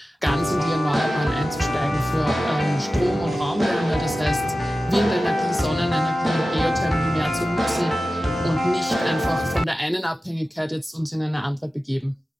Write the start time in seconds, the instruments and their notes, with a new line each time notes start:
0.26 fingered electric bass G1, clean electric guitar G2, transistor combo organ D4, kick, open hi-hat
0.59 clean electric guitar D3, open hi-hat
0.88 transistor combo organ A4
0.93 clean electric guitar G3, transistor combo organ G4, snare, open hi-hat
1.26 clean electric guitar B3, transistor combo organ E4, kick, open hi-hat
1.43 fingered electric bass G1
1.60 transistor combo organ D4, clean electric guitar G4, kick, open hi-hat
1.92 fingered electric bass B1, clean electric guitar D4, open hi-hat
2.26 fingered electric bass E1, clean electric guitar B3, snare, open hi-hat
2.59 fingered electric bass G2, clean electric guitar G4, open hi-hat
2.94 fingered electric bass G1, clean electric guitar G2, kick, open hi-hat
3.27 clean electric guitar D3, open hi-hat
3.60 clean electric guitar G3, snare, open hi-hat
3.93 clean electric guitar B3, kick, open hi-hat
4.10 fingered electric bass G1
4.26 clean electric guitar G4, kick, open hi-hat
4.60 fingered electric bass B1, clean electric guitar D4, open hi-hat
4.93 clean electric guitar B3, snare, open hi-hat
5.26 fingered electric bass G2, clean electric guitar G4, open hi-hat
5.59 fingered electric bass F1, clean electric guitar F3, transistor combo organ F4, kick, open hi-hat
5.91 clean electric guitar C4, open hi-hat
6.25 clean electric guitar F3, transistor combo organ A4, snare, open hi-hat
6.58 clean electric guitar C4, transistor combo organ G4, kick, open hi-hat
6.75 fingered electric bass F1
6.91 transistor combo organ F4, clean electric guitar A4, kick, open hi-hat
7.24 fingered electric bass A1, clean electric guitar F4, open hi-hat
7.57 fingered electric bass D2, clean electric guitar C4, snare, open hi-hat
7.91 fingered electric bass F2, clean electric guitar A4, open hi-hat
8.23 fingered electric bass F1, clean electric guitar F3, transistor combo organ F4, kick, open hi-hat
8.56 clean electric guitar C4, open hi-hat
8.89 clean electric guitar F3, transistor combo organ G4, snare, open hi-hat
9.23 clean electric guitar C4, kick, open hi-hat
9.41 fingered electric bass F1
9.56 clean electric guitar A4, transistor combo organ A4, kick, open hi-hat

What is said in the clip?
ganz in die Erneuerbaren einzusteigen für ähm, Strom und Raumwärme. Das heißt, Windenergie, Sonnenenergie und Geothermie mehr zu nutzen und nicht einfach von der einen Abhängigkeit jetzt uns in eine andere begeben.